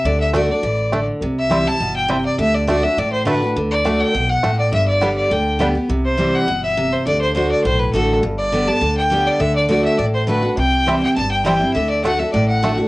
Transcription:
<<
  \new Staff \with { instrumentName = "Fiddle" } { \time 4/4 \key d \mixolydian \tempo 4 = 205 d''8 e''8 d''8 d''2 r8 | r8 e''4 a''4 g''4 d''8 | e''8 d''8 d''8 e''8 d''8 c''8 b'8. r16 | r8 d''4 g''4 fis''4 d''8 |
e''8 d''4 d''8 g''4 r4 | r8 c''4 fis''4 e''4 c''8 | d''8 c''8 c''8 d''8 c''8 b'8 a'8. r16 | r8 d''4 a''4 g''4 d''8 |
e''8 d''8 d''8 e''8 d''8 c''8 b'8. r16 | g''4. g''8 a''8 g''8 g''4 | e''8 d''8 fis''8 e''8 d''8 fis''4 r8 | }
  \new Staff \with { instrumentName = "Five-string banjo" } { \time 4/4 \key d \mixolydian r4 <a d'>8 r4. <a d'>8 r8 | r4 <g c' e'>8 r4. <g c' e'>8 r8 | r4 <a d'>8 r4. <a d'>8 r8 | r4 <a d'>8 r4. <a d'>8 r8 |
r4 <g b d'>8 r4. <g b d'>8 r8 | r1 | r1 | r1 |
r1 | r4 <g c' e'>8 r4. <g c' e'>8 r8 | r4 <a d'>8 r4. <a d'>8 r8 | }
  \new Staff \with { instrumentName = "Steel-string acoustic guitar" } { \time 4/4 \key d \mixolydian << { r4 <d a d' fis'>8 <d' fis'>8 r2 | r4 <e g c' e'>8 <c' e'>8 r2 | r4 <d a d' fis'>8 <d' fis'>8 r4 <d a d' fis'>8 <d' fis'>8 | r4 <d a d' fis'>4 r2 |
r4 <d g b g'>4 r4 <d g b g'>8 <b g'>8 | r4 <e g c' e'>4 r2 | r4 <d a d' fis'>4 r4 <d a d' fis'>4 | r4 <d g b g'>8 <b g'>8 r4 <d g b g'>4 |
r4 <d a d' fis'>4 r4 <d a d' fis'>8 <d' fis'>8 | r4 <e g c' e'>8 <c' e'>8 r4 <e g c' e'>8 <c' e'>8 | r4 <d a d' fis'>8 <d' fis'>8 r4 <d a d' fis'>8 <d' fis'>8 | } \\ { d2 e4 d4 | c2 b,4 c4 | d2 a,2 | d2 b,4 a,4 |
g,2 d2 | c2 b,4 c4 | d2 a,2 | g,2 d2 |
d2 a,2 | c2 g,2 | d2 a,2 | } >> }
  \new Staff \with { instrumentName = "Upright bass" } { \clef bass \time 4/4 \key d \mixolydian d,2 a,,2 | c,2 g,,2 | d,2 a,,2 | d,2 b,,4 a,,4 |
g,,2 d,2 | c,2 g,,2 | d,2 b,,4 a,,4 | g,,2 d,2 |
d,2 a,,2 | c,2 g,,2 | d,2 a,,2 | }
>>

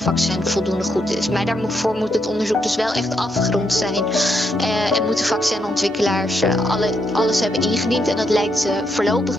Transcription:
<<
  \new Staff \with { instrumentName = "Analog synth pad" } { \time 4/4 \key b \dorian \tempo 4 = 78 <d' b' e''>1 | <d' a' fis''>1 | <d' a' fis''>1 | }
  \new Staff \with { instrumentName = "Cello" } { \time 4/4 \key b \dorian gis2. r4 | r2 fis'8 e'8 fis'8 e'8~ | e'4 fis'4 e'8 d'4. | }
  \new Staff \with { instrumentName = "Felt piano" } { \time 4/4 \key b \dorian << { r2. fis''4 | e''8. cis''16 d''4 cis''2 | b'4 a'2 r4 | } \\ { e,8 b'8 d'8 b,8 d'8 b'8 d'8 b,8 | b,,8 a'8 d'8 fis,8 d'8 a'8 d'8 fis,8 | b,,8 a'8 d'8 fis,8 d'8 a'8 d'8 fis,8 | } >> }
>>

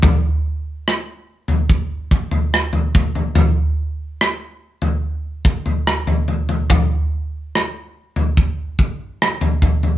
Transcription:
\new DrumStaff \with { instrumentName = "Drums" } \drummode { \time 4/4 \tempo 4 = 72 <bd tomfh>4 ss8. tomfh16 bd8 bd16 tomfh16 ss16 tomfh16 <bd tomfh>16 tomfh16 | tomfh4 ss8. tomfh16 r8 bd16 tomfh16 ss16 tomfh16 tomfh16 tomfh16 | <bd tomfh>4 ss8. tomfh16 bd8 bd8 ss16 tomfh16 <bd tomfh>16 tomfh16 | }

